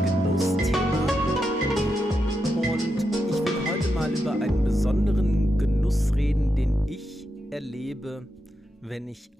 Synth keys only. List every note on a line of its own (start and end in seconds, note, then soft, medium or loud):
0.39 0.54 G#3 medium
0.39 0.54 C#4 medium
0.39 0.55 F#4 medium
0.39 0.55 A#4 loud
0.57 3.08 G#3 medium
0.57 3.09 C#4 medium
0.57 3.09 F#4 medium
0.57 3.10 A#4 medium
3.12 3.27 G#3 medium
3.12 3.27 C#4 medium
3.12 3.27 F#4 medium
3.12 3.28 A#4 medium
3.30 4.44 G#3 medium
3.30 4.46 C#4 medium
3.30 4.48 F#4 medium
3.30 4.50 A#4 medium
4.46 7.99 G#3 medium
4.46 8.01 C#4 medium
4.50 8.03 F#4 medium
4.50 8.05 A#4 medium